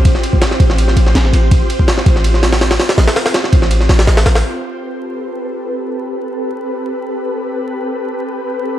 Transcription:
<<
  \new Staff \with { instrumentName = "Ambient pad" } { \time 4/4 \key a \minor \tempo 4 = 164 <c' f' g' c''>1~ | <c' f' g' c''>1~ | <c' f' g' c''>1 | <c' g' a' b'>1~ |
<c' g' a' b'>1~ | <c' g' a' b'>1 | }
  \new Staff \with { instrumentName = "808-style bass" } { \clef bass \time 4/4 \key a \minor a,,8 r4 a,,4 a,,8 a,,8 a,,8 | a,,8 r4 a,,2 r8 | a,,8 r4 a,,4 a,,8 a,,8 a,,8 | r1 |
r1 | r1 | }
  \new DrumStaff \with { instrumentName = "Drums" } \drummode { \time 4/4 <bd cymr>16 sn16 cymr16 bd16 <cymr sn>16 sn16 <bd cymr>16 sn16 cymr16 sn16 cymr16 sn16 <cymr sn>16 sn16 cymr8 | <bd cymr>8 cymr16 bd16 <hho sn>16 sn16 <bd cymr>16 sn16 cymr16 sn16 <hho sn>16 <hho sn>16 <hho sn>16 <hho sn>16 <hho sn>16 <hho sn>16 | <hho sn>16 <hho sn>16 <hho sn>16 <hho sn>16 <cymr sn>16 sn16 <bd cymr>16 sn16 cymr16 sn16 <hho sn>16 <hho sn>16 <hho sn>16 <hho sn>16 <hho sn>16 <hho sn>16 | r4 r4 r4 r4 |
r4 r4 r4 r4 | r4 r4 r4 r4 | }
>>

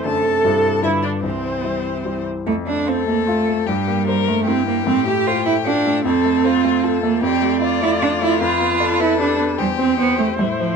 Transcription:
<<
  \new Staff \with { instrumentName = "Viola" } { \time 3/4 \key c \major \tempo 4 = 152 a'2 e'8 d'8 | c'2~ c'8 r8 | \key f \major r4 f'4 f'4 | r4 bes'4 bes'4 |
r4 a'4 a'4 | r4 a'4 a'4 | \key c \major d''2. | b'2. |
c''2. | }
  \new Staff \with { instrumentName = "Violin" } { \time 3/4 \key c \major a''2 e''8 d''8 | c''2~ c''8 r8 | \key f \major r4 a'2 | g'4 bes'4 g'4~ |
g'2. | a'4 f'4 a'4 | \key c \major g'4 f'2~ | f'4 a'2 |
g'2 e'4 | }
  \new Staff \with { instrumentName = "Cello" } { \time 3/4 \key c \major d8 c4. d4 | e2~ e8 r8 | \key f \major a8 d'8 c'8 bes8 a4 | g4. a8 c'8 bes8 |
c'8 g'8 f'8 e'8 d'4 | c'2~ c'8 bes8 | \key c \major c'4. e'8 d'8 e'8 | f'4. e'8 d'8 r8 |
g8 c'8 b8 a8 g8 f8 | }
  \new Staff \with { instrumentName = "Grand piano" } { \time 3/4 \key c \major <fis, a d' c''>4 <g, g e' c''>4 <g, g f' b'>4 | c,4 <g e' c''>4 <g e' c''>4 | \key f \major f,8 a8 c''8 a8 f'8 a8 | g,8 bes8 c''8 bes8 e'8 bes8 |
a,8 a8 c''8 a8 f'8 a8 | f,8 a8 c''8 a8 f'8 a8 | \key c \major f,8 a8 d''8 a8 f'8 a8 | f,8 b8 d''8 b8 g'8 b8 |
e,8 c'8 c''8 c'8 a,8 <e' c''>8 | }
>>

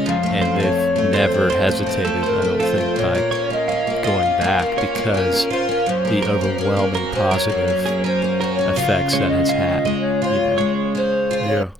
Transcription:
<<
  \new Staff \with { instrumentName = "Pan flute" } { \time 4/4 \key des \major \tempo 4 = 83 f''8. des''8. c''4. bes'8 c''8 | des''8. ees''8. f''4~ f''16 r16 bes'8 c''16 bes'16 | c''4 bes'16 bes'8 c''16 des''4 \tuplet 3/2 { c''4 des''8 } | \tuplet 3/2 { f''4 ees''8~ ees''4 des''8 } des''4 \tuplet 3/2 { c''4 des''8 } | }
  \new Staff \with { instrumentName = "Clean electric guitar" } { \time 4/4 \key des \major r8 c''16 r8. c''16 r16 c''16 r8 a'16 c''16 r16 a'16 r16 | r8 des''16 r16 f''8 ees''16 r8. des''8 r4 | r8 bes'16 r8. bes'16 r16 bes'16 r8 aes'16 bes'16 r16 bes'16 r16 | r8 des''16 r16 f''8 ees''16 r8. des''8 r4 | }
  \new Staff \with { instrumentName = "Twelve-string acoustic guitar" } { \time 4/4 \key des \major f,16 a16 c'16 a8 a16 f'16 c'16 f,16 a16 c'16 a16 c'16 a16 f'16 c'16 | bes,16 bes16 des'16 bes16 des'16 bes16 f'16 des'16 bes,16 bes16 des'16 bes16 des'16 bes16 f'16 des'16 | ges,16 bes16 des'16 bes16 des'16 bes16 ges'16 des'16 ges,16 bes16 des'16 bes16 des'16 bes16 ges'16 des'16 | <des f'>8 aes8 des'8 aes8 f'8 aes8 des'8 f'8 | }
>>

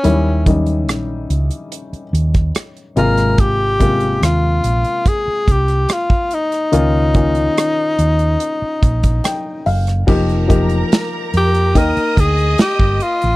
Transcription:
<<
  \new Staff \with { instrumentName = "Violin section" } { \time 4/4 \key ees \major \tempo 4 = 72 r1 | r1 | r1 | <bes' bes''>2 <ees'' ees'''>2 | }
  \new Staff \with { instrumentName = "Tenor saxophone" } { \time 4/4 \key ees \major des'8 r2. bes'8 | g'4 f'4 aes'8 g'8 f'8 ees'8~ | ees'2.~ ees'8 r8 | r4. g'8 bes'8 aes'8 g'8 f'8 | }
  \new Staff \with { instrumentName = "Grand piano" } { \time 4/4 \key ees \major <ees g des' fes'>8 <ees g des' ees'>2 r4 <c aes bes f'>8~ | <c aes bes f'>8 <c aes bes f'>2 r4. | <ees bes des' f'>8 <ees bes des' f'>2 r8 g''8 f''8 | <f bes ees' g'>8 <f bes ees' g'>4. <bes ees' g''>2 | }
  \new Staff \with { instrumentName = "Fingered electric bass" } { \clef bass \time 4/4 \key ees \major ees,4 bes,,8 des,16 r8. ees,8 r8 aes,,8~ | aes,,4 ees,8 bes,,16 r8. c,8 r4 | des,4 r8 ees,8 r8 bes,,8 r8 ges,,8 | f,,4 r8 f,8 ees,16 r16 d,8 r16 g,,16 r16 a,,16 | }
  \new DrumStaff \with { instrumentName = "Drums" } \drummode { \time 4/4 hh8 <hh bd>16 hh16 <hh ss>8 hh16 hh16 hh16 hh16 hh16 <hh bd ss>16 <hh ss>16 hh16 hh16 <hh ss>16 | <hh bd>8 <hh bd>16 hh16 <hh ss>8 hh16 hh16 <hh bd>8 <hh bd>16 <hh ss>16 <hh ss>16 bd16 hh16 <hh ss>16 | hh8 <hh bd>16 hh16 <hh ss>8 hh16 hh16 hh8 <hh bd>16 <hh bd>16 <hh ss>8 hho16 <hh ss>16 | <cymc bd>16 hh16 <hh bd>16 hh16 <hh sn>8 hh16 hh16 <hh bd>16 hh16 <hh bd>16 hh16 <hh sn>16 bd16 hh16 hh16 | }
>>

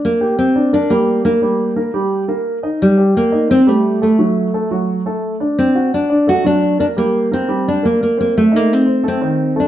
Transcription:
<<
  \new Staff \with { instrumentName = "Grand piano" } { \time 4/4 \key g \minor \tempo 4 = 173 r8 <g' g''>4 <d' d''>8 <bes bes'>8 <g g'>4 <bes bes'>8 | <g g'>4 <bes bes'>8 <g g'>4 <bes bes'>4 <ees' ees''>8~ | <ees' ees''>8 <g' g''>4 <ees' ees''>8 <c' c''>8 <g g'>4 <a a'>8 | <fis fis'>4 <a a'>8 <fis fis'>4 <a a'>4 <d' d''>8~ |
<d' d''>8 <fis' fis''>4 <d' d''>8 <a a'>8 <fis fis'>4 <bes bes'>8 | <g g'>4 <bes bes'>8 <g g'>4 <bes bes'>4 <c' c''>8~ | <c' c''>8 <ees' ees''>4 <c' c''>8 <a a'>8 <ees ees'>4 <a a'>8 | }
  \new Staff \with { instrumentName = "Nylon-string guitar" } { \time 4/4 \key g \minor bes4 c'4 d'8 bes4 bes8~ | bes4. r2 r8 | g4 bes4 c'8 a4 a8~ | a4. r2 r8 |
c'4 d'4 fis'8 d'4 d'8 | bes4 c'4 d'8 bes8 bes8 bes8 | a8 bes8 c'4 c'4. d'8 | }
>>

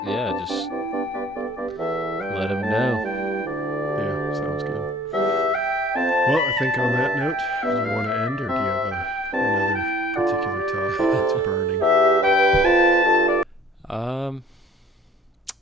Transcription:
<<
  \new Staff \with { instrumentName = "Flute" } { \time 4/4 \key c \major \tempo 4 = 143 a''4 \tuplet 3/2 { g''16 f''16 g''4~ } g''4. r8 | e''4 g''4 a''4 g''4 | d''2.~ d''8 r8 | e''4 g''4 a''4 b''8 a''8 |
a''4 g''4 e''8 f''8 e''8 d''8 | e''4 g''4 a''4 g''4 | d''2.~ d''8 r8 | e''4 g''4 a''4. d''8 | }
  \new Staff \with { instrumentName = "Oboe" } { \time 4/4 \key c \major d''8 d''8 d''8 d''8 d''8 d''8 d''8 d''8 | e''4 g''4 a''4 g''4 | d''2.~ d''8 r8 | e''4 g''4 a''4 b''8 a''8 |
a''4 g''4 e''8 f''8 e''8 d''8 | e''4 g''4 a''4 g''4 | d''2.~ d''8 r8 | e''4 g''4 a''4. d''8 | }
  \new Staff \with { instrumentName = "Clarinet" } { \time 4/4 \key c \major d'8 d'8 d'8 e'8 d'8 b'8 a'8 g'8 | a'4 g'4 e'2~ | e'4 g'4 a'2 | g'4 e''4 c''4 d''4 |
e''2.~ e''8 r8 | r2 e'2 | f'4 g'4 a'2 | g'4 b'2 a'4 | }
  \new Staff \with { instrumentName = "French horn" } { \time 4/4 \key c \major c'8 c'8 c'8 c'8 b8 b8 b8 b8 | e4 g4 a4 g4 | d2.~ d8 r8 | g8 r4. c'8 r4. |
c'8 r4. b8 r4. | c'8 r4. c'8 r4. | f'8 r4. e'8 r4. | g'4 g'4 f'4 f'4 | }
  \new Staff \with { instrumentName = "Bassoon" } { \clef bass \time 4/4 \key c \major g,8 g,8 g,8 g,8 g,8 g,8 g,8 g,8 | e,4 g,4 a,4 g,4 | d,2.~ d,8 r8 | e,4 r4 f,4 r4 |
g,4 r4 g,4 r4 | c4 r4 g,4 r4 | d4 r4 c4 r4 | e,4 g,4 f,4 g,4 | }
>>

